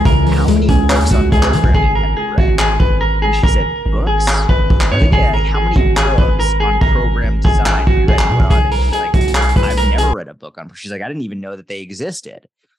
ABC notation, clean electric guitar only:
X:1
M:4/4
L:1/8
Q:1/4=142
K:G#m
V:1 name="Clean electric guitar"
A3 G2 F G2 | G A G F G B A G | A3 G2 B2 c | G A G F G B A G |
A3 G2 F G2 | G A G F G B A G |]